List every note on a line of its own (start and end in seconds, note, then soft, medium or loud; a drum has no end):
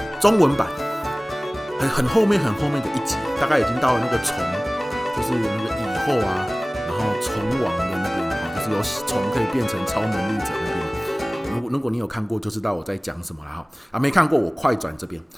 0.00 0.13 A2 medium
0.00 0.13 D3 medium
0.00 0.13 D4 medium
0.00 0.12 E4 medium
0.00 0.13 G6 medium
0.10 0.25 E4 soft
0.10 0.13 G5 medium
0.10 0.24 F#6 medium
0.10 bodhran medium
0.15 0.25 D3 soft
0.15 0.25 D4 soft
0.15 0.26 F#5 medium
0.23 0.40 A2 medium
0.23 0.40 D3 medium
0.23 0.40 D4 medium
0.23 0.41 E5 loud
0.23 0.41 E6 medium
0.23 bodhran medium
0.27 0.38 E4 medium
0.39 0.50 D3 soft
0.39 0.51 D4 soft
0.39 0.51 E4 soft
0.39 0.50 B4 medium
0.39 0.51 B5 medium
0.39 bodhran medium
0.50 0.65 A2 medium
0.50 0.66 D3 medium
0.50 0.65 D4 medium
0.50 0.64 E4 medium
0.50 0.65 C#5 loud
0.50 0.62 C#6 medium
0.50 bodhran medium
0.60 0.66 E6 soft
0.64 0.77 D3 soft
0.64 0.77 D4 soft
0.64 0.77 E4 medium
0.64 0.77 D5 medium
0.64 0.77 D6 medium
0.75 0.91 A2 medium
0.75 0.92 D3 medium
0.75 1.02 E5 medium
0.75 1.03 E6 medium
0.75 bodhran medium
0.79 0.92 D4 medium
0.79 0.90 E4 loud
0.91 1.03 D3 soft
0.91 1.04 D4 soft
0.91 1.03 E4 soft
1.02 1.18 A2 medium
1.02 1.18 D3 medium
1.02 1.18 A3 medium
1.02 1.16 F#4 medium
1.02 1.18 A4 medium
1.02 1.17 A5 medium
1.02 bodhran medium
1.17 1.29 D3 soft
1.17 1.29 A3 soft
1.17 1.28 F#4 medium
1.17 1.29 C#5 medium
1.17 bodhran medium
1.28 1.43 A2 medium
1.28 1.44 D3 medium
1.28 1.44 A3 medium
1.28 1.42 F#4 medium
1.28 1.44 D5 loud
1.28 1.41 D6 medium
1.28 bodhran medium
1.41 1.54 A3 soft
1.41 1.55 F#4 soft
1.41 1.50 C#5 medium
1.41 1.55 C#6 medium
1.41 bodhran medium
1.46 1.53 D3 soft
1.54 1.69 A2 medium
1.54 1.69 D3 medium
1.54 1.69 A3 medium
1.54 1.67 F#4 medium
1.54 1.68 D5 medium
1.54 1.70 D6 medium
1.54 bodhran medium
1.68 1.80 D3 soft
1.68 1.81 A3 medium
1.68 1.80 F#4 medium
1.68 1.82 B4 medium
1.68 1.80 B5 medium
1.80 1.95 A2 medium
1.80 1.95 D3 medium
1.80 1.95 A3 medium
1.80 1.93 F#4 medium
1.80 1.96 A4 medium
1.80 1.95 A5 medium
1.80 bodhran medium
1.94 2.07 D3 soft
1.94 2.07 A3 soft
1.94 2.06 F#4 soft
1.94 2.06 B4 medium
1.94 2.06 B5 medium
2.05 2.21 A2 medium
2.05 2.21 E3 medium
2.05 2.21 C#4 medium
2.05 2.19 E4 medium
2.05 2.22 C#5 loud
2.05 2.21 C#6 medium
2.05 bodhran medium
2.20 2.31 E3 soft
2.20 2.31 C#4 soft
2.20 2.32 E4 medium
2.20 2.32 A4 medium
2.20 2.31 A5 medium
2.20 bodhran medium
2.31 2.46 A2 medium
2.31 2.47 E3 medium
2.31 2.47 C#4 medium
2.31 2.45 E4 medium
2.31 2.46 A4 medium
2.31 2.59 A5 medium
2.31 bodhran medium
2.46 2.58 E3 soft
2.46 2.58 C#4 soft
2.46 2.58 E4 medium
2.46 2.58 C#5 medium
2.46 bodhran medium
2.58 2.72 A2 medium
2.58 2.73 E3 medium
2.58 2.73 C#4 medium
2.58 2.71 E4 medium
2.58 2.74 C#5 medium
2.58 2.71 C#6 medium
2.58 bodhran medium
2.72 2.84 E3 soft
2.72 2.85 C#4 soft
2.72 2.84 E4 medium
2.72 2.84 E5 medium
2.72 2.86 E6 medium
2.84 2.99 A2 medium
2.84 2.99 E3 medium
2.84 2.99 C#4 medium
2.84 2.97 E4 medium
2.84 3.09 A4 medium
2.84 3.09 A5 medium
2.84 bodhran medium
2.98 3.11 E3 soft
2.98 3.11 C#4 soft
2.98 3.10 E4 soft
2.98 bodhran medium
3.10 3.25 A2 medium
3.10 3.25 E3 medium
3.10 3.26 C#4 medium
3.10 3.24 E4 medium
3.10 3.24 A4 medium
3.10 5.18 A4 medium
3.10 3.26 A5 medium
3.10 bodhran medium
3.24 3.36 E3 soft
3.24 3.36 C#4 medium
3.24 3.36 E4 medium
3.24 3.35 B4 medium
3.24 4.80 B4 medium
3.24 3.35 B5 medium
3.24 bodhran medium
3.35 3.50 A2 medium
3.35 3.51 E3 medium
3.35 3.50 C#4 medium
3.35 3.47 E4 loud
3.35 3.49 C#5 loud
3.35 3.51 C#5 medium
3.35 3.49 C#6 medium
3.35 bodhran medium
3.49 3.60 E3 soft
3.49 3.61 C#4 soft
3.49 3.61 E4 medium
3.49 3.62 C#5 medium
3.49 4.59 C#5 medium
3.49 3.61 C#6 medium
3.49 bodhran medium
3.61 3.76 A2 medium
3.61 3.76 E3 medium
3.61 3.75 C#4 medium
3.61 3.74 E4 medium
3.61 3.75 E5 loud
3.61 4.01 E5 medium
3.61 3.78 E6 medium
3.61 bodhran medium
3.75 3.87 E3 soft
3.75 3.87 C#4 medium
3.75 3.87 E4 medium
3.75 3.87 F#5 medium
3.75 3.93 F#5 medium
3.75 3.87 F#6 medium
3.75 bodhran medium
3.86 4.02 A2 medium
3.86 4.02 E3 loud
3.86 4.02 C#4 medium
3.86 3.99 E4 medium
3.86 4.02 G5 loud
3.86 4.14 G5 medium
3.86 4.03 G6 medium
3.86 bodhran medium
3.95 bodhran soft
4.01 4.13 E3 soft
4.01 4.13 C#4 soft
4.01 4.13 E4 medium
4.01 4.40 E5 medium
4.01 4.14 E5 medium
4.01 4.13 E6 loud
4.01 bodhran medium
4.12 4.27 G2 medium
4.12 4.28 D3 medium
4.12 4.26 B3 medium
4.12 4.25 D4 medium
4.12 4.28 G5 loud
4.12 4.34 G5 medium
4.12 4.41 G6 loud
4.12 bodhran medium
4.26 4.38 D3 soft
4.26 4.39 B3 medium
4.26 4.39 D4 medium
4.26 4.38 F#5 medium
4.26 5.83 F#5 medium
4.26 bodhran medium
4.38 4.53 G2 medium
4.38 4.54 D3 medium
4.38 4.54 B3 medium
4.38 4.52 D4 medium
4.38 4.54 E5 loud
4.38 5.70 E5 loud
4.38 4.54 E6 medium
4.38 bodhran medium
4.52 4.64 D3 soft
4.52 4.65 B3 medium
4.52 4.65 D4 medium
4.52 4.63 D5 medium
4.52 4.65 D5 medium
4.52 4.64 D6 medium
4.52 bodhran medium
4.64 4.79 G2 medium
4.64 4.80 D3 medium
4.64 4.79 B3 medium
4.64 4.78 D4 medium
4.64 4.80 D5 medium
4.64 5.50 D5 medium
4.64 4.79 D6 medium
4.64 bodhran medium
4.77 4.91 B3 medium
4.77 4.91 D4 medium
4.77 4.89 B4 medium
4.77 4.91 B4 medium
4.77 4.90 B5 medium
4.77 bodhran medium
4.82 4.90 D3 medium
4.90 5.05 G2 medium
4.90 5.06 D3 medium
4.90 5.05 B3 medium
4.90 5.04 D4 medium
4.90 5.18 B4 medium
4.90 5.06 B4 medium
4.90 5.15 B5 medium
4.90 bodhran loud
4.98 bodhran soft
5.05 5.16 D3 soft
5.05 5.17 B3 medium
5.05 5.17 D4 medium
5.05 5.32 B4 medium
5.05 bodhran medium
5.16 5.31 A2 medium
5.16 5.32 E3 medium
5.16 5.32 C#4 medium
5.16 5.30 E4 medium
5.16 5.32 A4 loud
5.16 7.27 A4 medium
5.16 5.32 A5 medium
5.16 bodhran loud
5.31 5.42 E3 medium
5.31 5.43 C#4 soft
5.31 5.43 E4 medium
5.31 5.44 B4 medium
5.31 6.87 B4 medium
5.31 5.42 B5 medium
5.31 bodhran medium
5.43 5.58 A2 medium
5.43 5.58 E3 medium
5.43 5.58 C#4 medium
5.43 5.56 E4 medium
5.43 5.57 C#5 loud
5.43 5.59 C#5 medium
5.43 5.56 C#6 medium
5.43 bodhran loud
5.57 5.69 E3 soft
5.57 5.69 C#4 soft
5.57 5.69 E4 soft
5.57 5.70 C#5 medium
5.57 5.70 C#6 medium
5.57 bodhran medium
5.69 5.84 A2 medium
5.69 5.84 E3 medium
5.69 5.83 C#4 medium
5.69 5.81 E4 medium
5.69 5.85 E5 loud
5.69 6.10 E5 loud
5.69 5.83 E6 medium
5.69 bodhran loud
5.82 5.94 E3 soft
5.82 5.95 C#4 medium
5.82 5.95 E4 medium
5.82 6.01 F#5 medium
5.82 5.96 F#5 medium
5.82 5.97 F#6 medium
5.82 bodhran medium
5.95 6.10 A2 medium
5.95 6.10 E3 loud
5.95 6.09 C#4 loud
5.95 6.07 E4 medium
5.95 6.22 G5 loud
5.95 6.11 G5 loud
5.95 6.12 G6 loud
5.95 bodhran loud
6.03 bodhran soft
6.08 6.20 E3 soft
6.08 6.21 C#4 soft
6.08 6.21 E4 medium
6.08 6.47 E5 medium
6.08 6.22 E5 medium
6.08 6.23 E6 medium
6.08 bodhran medium
6.20 6.35 A2 medium
6.20 6.36 D3 medium
6.20 6.35 B3 medium
6.20 6.34 F#4 medium
6.20 6.37 G5 loud
6.20 6.43 G5 medium
6.20 6.36 G6 loud
6.20 bodhran medium
6.35 6.47 D3 soft
6.35 6.48 B3 medium
6.35 6.47 F#4 medium
6.35 6.47 F#5 medium
6.35 7.92 F#5 medium
6.35 6.49 F#6 medium
6.35 bodhran medium
6.47 6.62 A2 medium
6.47 6.63 D3 medium
6.47 6.62 B3 medium
6.47 6.61 F#4 medium
6.47 7.78 E5 medium
6.47 6.63 E5 loud
6.47 6.64 E6 medium
6.47 bodhran medium
6.62 6.74 D3 soft
6.62 6.75 B3 medium
6.62 6.74 F#4 medium
6.62 6.72 D5 medium
6.62 6.73 D5 medium
6.62 6.74 D6 medium
6.62 bodhran medium
6.73 6.88 A2 medium
6.73 6.89 D3 medium
6.73 6.89 B3 medium
6.73 6.87 F#4 medium
6.73 6.89 D5 loud
6.73 7.60 D5 medium
6.73 6.91 D6 medium
6.73 bodhran medium
6.87 6.98 D3 soft
6.87 6.99 B3 soft
6.87 7.00 F#4 medium
6.87 7.00 B4 medium
6.87 7.00 B5 medium
6.87 bodhran medium
6.99 7.14 A2 medium
6.99 7.14 D3 medium
6.99 7.14 B3 medium
6.99 7.13 F#4 medium
6.99 7.42 B4 medium
6.99 7.28 B4 loud
6.99 7.25 B5 medium
6.99 bodhran medium
7.07 bodhran soft
7.14 7.26 D3 soft
7.14 7.27 B3 soft
7.14 7.26 F#4 medium
7.14 bodhran medium
7.26 7.40 A2 medium
7.26 7.41 E3 medium
7.26 7.40 C#4 medium
7.26 7.38 E4 medium
7.26 9.36 A4 medium
7.26 7.42 A4 medium
7.26 7.37 A5 medium
7.26 bodhran medium
7.36 7.52 E4 medium
7.36 7.53 B5 medium
7.36 7.40 C#6 soft
7.41 7.51 E3 soft
7.41 7.51 C#4 medium
7.41 8.99 B4 medium
7.41 7.53 B4 medium
7.41 bodhran medium
7.51 7.66 A2 medium
7.51 7.67 E3 medium
7.51 7.67 C#4 medium
7.51 7.65 E4 medium
7.51 7.66 C#5 medium
7.51 7.66 C#5 loud
7.51 7.66 C#6 medium
7.51 bodhran medium
7.66 7.78 E3 soft
7.66 7.79 C#4 medium
7.66 7.78 E4 soft
7.66 8.89 C#5 medium
7.66 7.78 C#5 medium
7.66 7.77 C#6 medium
7.66 bodhran medium
7.78 7.93 A2 medium
7.78 7.93 E3 medium
7.78 7.93 C#4 medium
7.78 7.92 E4 medium
7.78 8.18 E5 medium
7.78 7.94 E5 loud
7.78 7.94 E6 medium
7.78 bodhran medium
7.93 8.04 E3 medium
7.93 8.05 C#4 medium
7.93 8.04 E4 soft
7.93 8.11 F#5 medium
7.93 8.05 F#5 medium
7.93 8.06 F#6 medium
7.93 bodhran medium
8.04 8.19 A2 loud
8.04 8.19 E3 medium
8.04 8.18 C#4 loud
8.04 8.16 E4 medium
8.04 8.19 G5 loud
8.04 8.29 G5 medium
8.04 8.20 G6 loud
8.04 bodhran medium
8.12 bodhran soft
8.18 8.31 E3 soft
8.18 8.31 C#4 soft
8.18 8.30 E4 medium
8.18 8.56 E5 medium
8.18 8.32 E5 loud
8.18 8.32 E6 loud
8.18 bodhran medium
8.29 8.45 G2 medium
8.29 8.46 D3 loud
8.29 8.45 B3 medium
8.29 8.43 D4 medium
8.29 8.50 G5 medium
8.29 8.46 G5 loud
8.29 8.46 G6 medium
8.29 bodhran medium
8.44 8.55 D3 medium
8.44 8.56 B3 soft
8.44 8.56 D4 medium
8.44 10.05 F#5 medium
8.44 8.58 F#5 medium
8.44 8.58 F#6 medium
8.44 bodhran medium
8.55 8.71 G2 medium
8.55 8.71 D3 medium
8.55 8.70 B3 medium
8.55 8.68 D4 medium
8.55 9.87 E5 medium
8.55 8.64 E5 loud
8.55 8.69 E6 medium
8.55 bodhran loud
8.69 8.82 D3 soft
8.69 8.83 B3 medium
8.69 8.82 D4 medium
8.69 8.80 D5 medium
8.69 8.81 D6 medium
8.69 bodhran medium
8.79 8.97 G2 medium
8.79 9.68 D5 medium
8.79 8.83 E5 medium
8.79 8.98 D6 medium
8.83 8.97 D3 medium
8.83 8.97 B3 medium
8.83 8.94 D4 medium
8.83 8.95 D5 medium
8.83 bodhran medium
8.94 9.09 B3 medium
8.94 9.08 D4 medium
8.94 8.98 C#5 medium
8.94 9.06 B5 medium
8.99 9.08 D3 soft
8.99 9.09 B4 medium
8.99 9.10 B4 medium
9.07 9.24 G2 medium
9.07 9.24 D3 medium
9.07 9.22 B3 loud
9.07 9.50 B4 medium
9.07 9.36 B5 medium
9.07 bodhran medium
9.11 9.22 D4 loud
9.11 9.37 B4 medium
9.17 bodhran soft
9.23 9.34 D3 medium
9.23 9.35 B3 medium
9.23 9.35 D4 medium
9.23 bodhran medium
9.33 9.49 A2 medium
9.33 9.49 E3 medium
9.33 9.49 C#4 medium
9.33 9.48 E4 medium
9.33 10.41 A4 medium
9.33 9.51 A4 loud
9.33 9.50 A5 medium
9.33 bodhran medium
9.49 9.60 E3 soft
9.49 9.61 C#4 medium
9.49 9.61 E4 medium
9.49 11.55 B4 medium
9.49 9.63 B4 medium
9.49 bodhran medium
9.61 9.76 A2 medium
9.61 9.76 E3 medium
9.61 9.76 C#4 medium
9.61 9.74 E4 medium
9.61 9.76 C#5 medium
9.61 9.75 C#6 medium
9.61 bodhran medium
9.75 9.86 E3 soft
9.75 9.87 C#4 soft
9.75 9.88 E4 medium
9.75 11.68 C#5 medium
9.75 9.89 C#5 medium
9.75 9.88 C#6 medium
9.75 bodhran medium
9.86 10.02 A2 medium
9.86 10.02 E3 medium
9.86 10.02 C#4 medium
9.86 10.00 E4 medium
9.86 11.60 E5 medium
9.86 10.04 E5 loud
9.86 10.03 E6 medium
9.86 bodhran medium
10.01 10.12 E3 soft
10.01 10.12 C#4 medium
10.01 10.13 E4 medium
10.01 10.14 F#5 medium
10.01 10.16 F#6 medium
10.01 bodhran medium
10.12 10.28 A2 loud
10.12 10.28 E3 medium
10.12 10.28 C#4 medium
10.12 10.27 E4 loud
10.12 10.39 G6 medium
10.12 bodhran medium
10.16 10.43 G5 medium
10.16 10.36 G5 loud
10.28 10.39 E3 soft
10.28 10.39 C#4 medium
10.28 10.40 E4 soft
10.28 bodhran medium
10.37 10.55 A2 medium
10.37 10.55 E3 medium
10.37 11.97 F#5 medium
10.37 10.42 F#5 medium
10.37 11.14 A5 medium
10.41 10.55 C#4 medium
10.41 10.53 G4 medium
10.41 11.16 A4 medium
10.41 11.16 A4 loud
10.41 bodhran medium
10.54 10.66 E3 medium
10.54 10.66 C#4 soft
10.54 10.66 G4 medium
10.54 bodhran medium
10.66 10.81 A2 medium
10.66 10.81 E3 medium
10.66 10.82 C#4 medium
10.66 10.80 G4 medium
10.66 bodhran medium
10.81 10.93 E3 soft
10.81 10.94 C#4 soft
10.81 10.93 G4 medium
10.81 bodhran medium
10.93 11.08 A2 medium
10.93 11.08 E3 medium
10.93 11.08 C#4 medium
10.93 11.06 G4 medium
10.93 bodhran medium
11.07 11.18 E3 medium
11.07 11.19 C#4 medium
11.07 11.19 G4 medium
11.07 bodhran medium
11.19 11.34 A2 loud
11.19 11.34 E3 medium
11.19 11.33 C#4 loud
11.19 11.31 G4 loud
11.19 bodhran loud
11.27 bodhran soft
11.32 11.45 E3 soft
11.32 11.45 C#4 medium
11.32 11.45 G4 medium
11.32 bodhran medium
11.44 11.56 A2 medium
11.44 11.57 E3 medium
11.44 11.57 C#4 medium
11.44 11.58 G4 medium
11.44 bodhran medium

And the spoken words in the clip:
中文版，很很后面很后面的一集了，大概已经到了那个虫，就是那个以后啊。然后虫王的那边，好，就是由虫可以变成超能力者那边了。好，如果如果你有看过，就知道我在讲什么了哈。啊，没看过，我快转这边。